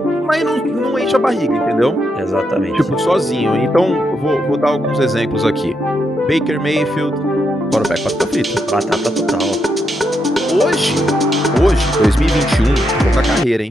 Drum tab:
HH |----------------|----------------|----------------|----------------|
SH |----------------|----------------|----------------|----------------|
SD |----------------|----------------|----------------|----------------|
BD |----------------|----------------|----------------|----------------|

HH |--o---o---o---o-|--o---o---o---o-|--o---o---o---o-|
SH |xx-xxx-xxx-xxx-x|xx-xxx-xxx-xxx-x|xx-xxx-xxx-xxx-x|
SD |-r--r--r--r--r--|r--r--r--r--r--r|----------------|
BD |----------------|----------------|o---o---o---o---|